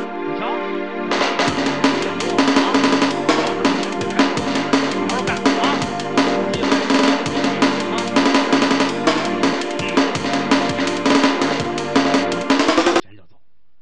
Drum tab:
RD |--------------------------------|x---x---x---x---x-x-x-x-x---x-x-|x-x-x---x---x---x---x-x-x-x-x---|x---x---x---x---x-x-x-x-x---x---|
SD |------------------------o-o---o-|--o-o---o-o---------o-o-o---o-o-|o-o-----o-o-----o-o---------o---|--o-o---o-o-------------o---o-o-|
BD |--------------------------------|o-------------------------------|------------------------o-------|o-------------------o-----------|

RD |x---x---x-------x---x---xxxxx---|x---x---x---x---x-x-x-x-x---x-x-|x-x-x---x---x---x---x-x-x-x-x---|x---x---x---x---x-x-xxx-x---x---|
SD |--------o-o-------o-o-o-ooooo---|--o-o---o-o---------o-o-o---o-o-|o-o-----o-o-----o-o---------o---|--o-o---o-o---o-----ooo-o---o-o-|
BD |o---------------o---------------|o-------------------------------|------------------------o-------|o-----------o-------------------|

RD |x---x---x---x---x-x-x-x-x-x-x-x-|
SD |--------o-o-o-------o-o-o-o-o-o-|
BD |o-------------------------------|